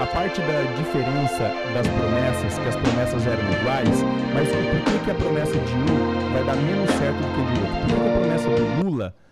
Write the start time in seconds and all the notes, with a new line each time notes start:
Already playing: C4 F4 A4 C5 F5
0.18 F4 A4 D5
0.87 A4 C5 F5
1.54 D5
1.81 F1 G#3 A3 C4 D#4 F4 C5, ride
1.85 D#4 F4 A4 C5 D#5, kick
1.91 A3
2.19 ride
2.51 G1, ride
2.56 D#5
2.85 F1 D#5, snare, clap, ride
3.19 ride
3.23 A4 D5
3.52 B1, kick, ride
3.83 C2 C3 A#3 C4 G4 C5, kick, ride
3.87 D#4 G4 C5
3.91 C5
4.19 ride
4.23 G4 A#4 D5
4.52 A#1, kick, ride
4.86 A1, snare, clap, ride
4.92 D#4 G4 A#4
5.20 snare, ride
5.53 E1, kick, ride
5.58 D#4 C5
5.86 F1 A#3 C4 D#4 F4 C5, kick, ride
6.20 ride
6.53 G1, ride
6.59 D5
6.87 F1 G#3 A3 C4 D#4 F4 C5, snare, clap, ride
6.91 D#4 A4 C5
6.97 A3
7.23 ride
7.44 D#5
7.55 A1, kick, ride
7.61 F5
7.86 A#1 D3 A#3 D4 F4 C5, kick, ride
7.90 D4 F4 A#4 C#5
7.95 A#4 D5
8.00 D5
8.24 ride
8.56 A1, kick, ride